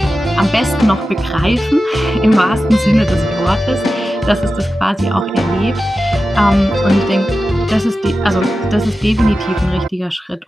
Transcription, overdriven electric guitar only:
0.06 0.25 D4 medium
0.27 0.42 F4 medium
0.44 0.80 D4 medium
1.58 2.68 A4 loud
2.72 2.91 C5 medium
2.94 3.29 D5 loud
3.32 3.47 D5 medium
3.49 4.96 D5 loud
5.79 5.97 G5 loud
5.98 6.15 F5 loud
6.15 6.34 D5 medium
6.36 6.54 F5 medium
6.54 6.72 D5 medium
6.74 6.90 C5 medium
6.92 7.11 G4 medium
7.12 7.28 C5 medium
7.32 7.51 G4 medium
7.51 7.69 F4 medium
7.69 9.16 G4 loud

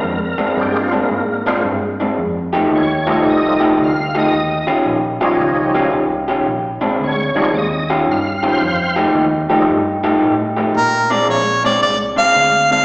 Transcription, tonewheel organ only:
0.00 0.20 A#4 loud
0.25 0.40 A#4 medium
0.43 0.58 A#4 medium
0.57 0.89 G#3 medium
0.57 0.89 A#3 medium
0.57 0.89 C4 medium
0.57 0.90 D4 medium
0.63 0.77 G4 medium
0.79 0.95 F4 medium
0.97 1.45 A#3 loud
1.46 1.62 G#3 medium
1.46 1.62 A#3 medium
1.46 1.63 C4 medium
1.46 1.63 F4 medium
2.75 3.08 C#5 loud
3.06 3.75 F3 medium
3.06 3.75 G3 medium
3.06 3.75 A3 medium
3.06 3.75 D#4 loud
3.12 3.27 C#5 loud
3.25 3.29 D5 medium
3.29 3.62 D#5 medium
3.84 4.16 F5 medium
4.18 4.68 D#5 loud
5.22 5.90 F3 loud
5.22 5.90 G3 medium
5.22 5.90 C#4 medium
5.22 5.90 D#4 loud
7.04 7.37 C#5 loud
7.35 7.52 F3 medium
7.35 7.52 G3 medium
7.35 7.52 C#4 medium
7.35 7.52 D#4 medium
7.39 7.55 C#5 loud
7.54 7.57 D5 medium
7.58 7.91 D#5 medium
8.11 8.44 F5 medium
8.48 8.95 C5 loud
8.48 8.98 F5 loud
9.50 9.66 F3 medium
9.50 9.66 G3 medium
9.50 9.67 A3 medium
9.50 9.67 D#4 medium

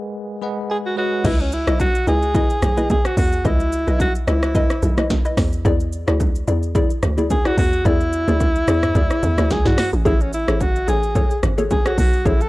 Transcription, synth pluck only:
1.24 1.39 E4 medium
1.24 1.39 B4 medium
1.24 1.39 D#5 loud
1.67 1.79 E4 medium
1.67 1.79 B4 medium
1.67 1.79 D#5 medium
2.07 2.22 E4 medium
2.07 2.22 B4 medium
2.07 2.22 D#5 medium
2.35 2.49 E4 medium
2.35 2.49 B4 medium
2.35 2.49 D#5 loud
2.77 2.89 E4 medium
2.77 2.89 B4 medium
2.77 2.89 D#5 medium
3.45 3.59 E4 medium
3.45 3.59 B4 medium
3.45 3.60 D#5 loud
3.87 3.99 E4 medium
3.87 3.99 B4 medium
3.87 4.00 D#5 medium
4.27 4.42 E4 medium
4.27 4.42 B4 medium
4.27 4.42 D#5 medium
4.55 4.69 E4 loud
4.55 4.69 B4 medium
4.55 4.70 D#5 loud
4.97 5.09 E4 medium
4.97 5.10 B4 medium
4.97 5.10 D#5 medium
5.25 5.37 E4 medium
5.25 5.37 B4 medium
5.25 5.37 D#5 medium
5.65 5.79 E4 medium
5.65 5.80 G#4 medium
5.65 5.80 D5 loud
6.08 6.19 E4 medium
6.08 6.20 G#4 medium
6.08 6.20 D5 medium
6.47 6.62 E4 medium
6.47 6.62 G#4 medium
6.47 6.62 D5 medium
6.75 6.90 E4 medium
6.75 6.90 G#4 medium
6.75 6.90 D5 loud
7.18 7.30 E4 medium
7.18 7.30 G#4 medium
7.18 7.30 D5 medium
7.45 7.57 E4 medium
7.45 7.57 G#4 medium
7.45 7.57 D5 medium
7.85 8.00 E4 loud
7.85 8.00 G#4 medium
7.85 8.00 D5 loud
8.28 8.40 E4 medium
8.28 8.40 G#4 medium
8.28 8.40 D5 medium
8.68 8.82 E4 medium
8.68 8.82 G#4 medium
8.68 8.82 D5 medium
8.95 9.10 E4 medium
8.95 9.10 G#4 medium
8.95 9.10 D5 loud
9.38 9.50 E4 medium
9.38 9.50 G#4 medium
9.38 9.50 D5 medium
9.65 9.77 E4 medium
9.65 9.77 G#4 medium
9.65 9.78 D5 medium
10.05 10.20 G#4 medium
10.05 10.20 A4 medium
10.05 10.20 C#5 loud
10.48 10.60 G#4 medium
10.48 10.60 A4 medium
10.48 10.60 C#5 medium
10.88 11.02 G#4 medium
10.88 11.02 A4 medium
10.88 11.03 C#5 medium
11.15 11.30 G#4 loud
11.15 11.30 A4 medium
11.15 11.30 C#5 loud
11.58 11.70 G#4 medium
11.58 11.70 A4 medium
11.58 11.70 C#5 medium
11.85 11.97 G#4 medium
11.85 11.98 A4 medium
11.85 11.98 C#5 medium
12.25 12.40 G#4 medium
12.25 12.40 A4 medium
12.25 12.40 C#5 loud

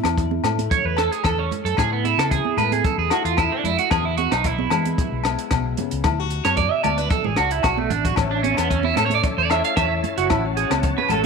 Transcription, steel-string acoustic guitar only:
0.00 0.13 A2 medium
0.00 1.78 E4 medium
0.17 0.66 E3 medium
0.44 1.75 A3 medium
0.71 1.19 E2 medium
1.24 1.73 E3 medium
1.77 3.11 E4 medium
1.77 muted steel-string acoustic guitar stroke medium
2.31 2.79 E3 medium
2.58 3.88 A3 medium
2.85 3.33 E2 medium
3.12 6.03 E4 medium
3.38 3.86 E3 medium
3.91 5.25 B3 medium
3.91 muted steel-string acoustic guitar stroke medium
4.45 4.93 E3 medium
4.72 6.02 G#3 medium
4.99 5.47 B2 medium
5.26 6.05 B3 medium
5.52 5.78 B2 medium
5.78 6.05 C#3 medium
6.05 6.53 D3 medium
6.05 6.20 E4 medium
6.20 8.18 F#4 medium
6.57 7.06 A3 medium
6.85 6.98 B3 medium
6.98 7.37 D4 soft
7.11 muted steel-string acoustic guitar stroke medium
7.38 8.15 D4 medium
7.64 8.12 A3 medium
8.17 8.65 A2 medium
8.17 10.27 C#4 medium
8.71 9.19 E3 medium
8.97 10.27 A3 medium
9.23 9.72 E2 medium
9.50 11.25 E4 medium
9.75 10.24 E3 medium
10.29 10.78 A2 medium
10.29 11.25 C#4 medium
10.84 11.25 E3 medium
11.11 11.25 A3 medium

